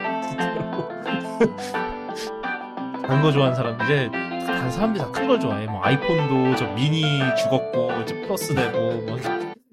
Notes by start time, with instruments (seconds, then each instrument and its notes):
0.04 upright bass F1, steel-string acoustic guitar F2, five-string banjo A3, fiddle A4
0.22 five-string banjo F3
0.38 steel-string acoustic guitar F3 A3 C4 F4, mandolin C4 F4 C5 A5, five-string banjo C5
0.56 five-string banjo A3
0.73 upright bass C2, steel-string acoustic guitar E2, five-string banjo B4
0.90 five-string banjo F4
1.06 steel-string acoustic guitar F2, mandolin C4 F4 C5 A5, five-string banjo C5
1.24 five-string banjo A3
1.40 upright bass G1, steel-string acoustic guitar G2, five-string banjo B4
1.58 five-string banjo B3
1.74 steel-string acoustic guitar D3 G3 B3 G4, mandolin B3 G4 D5 G5, five-string banjo A4
1.92 five-string banjo D4
2.09 upright bass D2, steel-string acoustic guitar A2, five-string banjo G4
2.27 five-string banjo G3
2.43 steel-string acoustic guitar B2, mandolin B3 G4 D5 G5, five-string banjo D4
2.61 five-string banjo G3
2.77 upright bass C2, steel-string acoustic guitar C3, five-string banjo G3
2.94 five-string banjo B4
3.04 five-string banjo C5
3.10 steel-string acoustic guitar E3 G3 C4 E4, mandolin C4 E4 C5 G5, five-string banjo E4
3.29 five-string banjo G3
3.37 five-string banjo D5
3.46 upright bass G1, steel-string acoustic guitar G2, five-string banjo E5
3.64 five-string banjo D5
3.79 steel-string acoustic guitar E3 G3 C4 E4, mandolin C4 E4 C5 G5, five-string banjo C5
3.96 five-string banjo G3, steel-string acoustic guitar C4 E4
4.13 upright bass F2, steel-string acoustic guitar F2, five-string banjo F4, fiddle G4
4.30 five-string banjo C4, fiddle F4
4.47 steel-string acoustic guitar F3 A3 C4 F4, mandolin C4 F4 C5 A5, five-string banjo G4
4.66 five-string banjo F4
4.82 upright bass C2, steel-string acoustic guitar C3, five-string banjo G4
5.00 five-string banjo B4
5.15 steel-string acoustic guitar F3 A3 C4 F4, mandolin C4 F4 C5 A5, five-string banjo A4
5.33 five-string banjo A3, steel-string acoustic guitar C4 F4
5.50 upright bass G2, steel-string acoustic guitar G2, five-string banjo G4
5.68 five-string banjo D3
5.83 steel-string acoustic guitar D3 G3 B3 G4, mandolin B3 G4 D5 G5, five-string banjo B4
6.01 five-string banjo G3, steel-string acoustic guitar B3 G4, fiddle B4
6.17 upright bass D2, steel-string acoustic guitar D3, five-string banjo G4, fiddle A4
6.36 five-string banjo D4
6.45 fiddle G4
6.52 steel-string acoustic guitar D3 G3 B3 G4, mandolin B3 G4 D5 G5, five-string banjo B3, fiddle E4
6.65 fiddle D4
6.70 five-string banjo G3
6.86 upright bass G1, steel-string acoustic guitar G2
7.03 steel-string acoustic guitar F5
7.20 steel-string acoustic guitar D3 G3 B3 G4 E5, five-string banjo G3 B3 D4, mandolin B3 G4 D5 G5
7.37 steel-string acoustic guitar C#5
7.54 upright bass D2, steel-string acoustic guitar D3 D5
7.73 steel-string acoustic guitar C5
7.88 steel-string acoustic guitar D3 G3 B3 G4 B4, five-string banjo G3 B3 D4, mandolin B3 G4 D5 G5
8.06 steel-string acoustic guitar B3 G4 A4
8.22 upright bass G1, steel-string acoustic guitar G2 B4
8.41 steel-string acoustic guitar A4
8.55 steel-string acoustic guitar D3 G3 B3 G4 B4, five-string banjo G3 B3 D4, mandolin B3 G4 D5 G5
8.73 steel-string acoustic guitar B3 G4 C5
8.90 upright bass D2, steel-string acoustic guitar D3 B4
9.08 steel-string acoustic guitar G4
9.24 steel-string acoustic guitar D3 G3 B3 F4 G4, five-string banjo G3 B3 D4, mandolin B3 G4 D5 G5
9.40 steel-string acoustic guitar A4